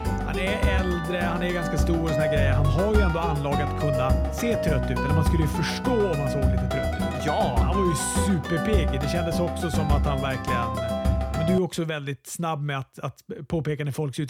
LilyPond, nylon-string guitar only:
\new Staff \with { instrumentName = "Nylon-string guitar" } { \time 4/4 \key e \minor \tempo 4 = 104 << { <fis b d'>8 r16 <fis b d'>8 <fis b d'>8. <fis b d'>8. <fis b d'>8. <fis b d'>16 r16 | <e ais cis'>16 <e ais cis'>8. <e ais cis'>8. r16 <e ais cis'>4 <e ais cis'>16 r16 <e ais cis'>8 | <fis b dis'>8. <fis b dis'>8 <fis b dis'>8. <fis b dis'>8. <fis b dis'>8. <fis b dis'>8 | <g b fis'>8. <g b fis'>8 <g b fis'>8. <g b fis'>8. <g b fis'>8. <g b fis'>16 r16 |
<g c' g'>8 r16 <g c' g'>8 <g c' g'>8. <g c' g'>8 r16 <g c' g'>8. <g c' g'>16 r16 | } \\ { g,4 d4 g,4 d4 | fis,4 cis4 fis,4 cis4 | b,4 fis,4 b,4 fis,4 | e4 b,4 e4 b,4 |
e4 e4 e4 e4 | } >> }